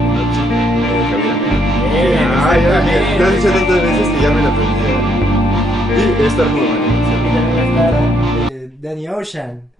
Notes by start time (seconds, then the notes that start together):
Already playing: A#1 A#2 D3 F3 A#3 D4 F4 A4 A5 D6
0.14 F3 A#3
0.18 D4 A4
0.50 A#3
0.82 F3 A#3 D4
0.87 D4 A4
1.17 D#4
1.49 G1 G2 D3 D4 G5
1.53 F3 A#3 D4
1.58 G4
1.85 D4
2.19 C4
2.52 G1 D4
2.84 F3 A#3
2.88 D4 G4
3.19 A#3
3.51 F3 A#3 D4
3.56 D4 G4
3.87 D#4
4.19 G1 G2 D3 D4
4.23 F3 A#3 D4
4.28 G4
4.55 D4
4.88 C4
5.22 G1 D4
5.53 F3 A#3
5.58 D4 G4
5.89 A#3
6.20 F3 A#3 D4
6.25 D4 G4
6.57 D#4
6.87 A#1 A#2 D3 D4 A5
6.91 F3 A#3 D4
6.96 A4
7.24 D4
7.58 C4
7.92 A#1 D4
8.23 F3 A#3
8.27 D4 A4